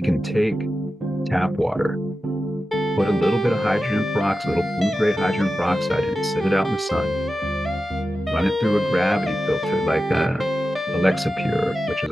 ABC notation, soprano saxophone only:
X:1
M:7/8
L:1/16
Q:1/4=122
K:Bblyd
V:1 name="Soprano saxophone"
z12 z2 | z8 A2 G2 G2 | c3 d3 f4- f e d2 | A2 d2 c2 B2 A2 G2 G2 |
c3 d3 f3 z2 _e B2 | c4 f d3 A2 G2 G2 | c3 d3 f4- f e d2 |]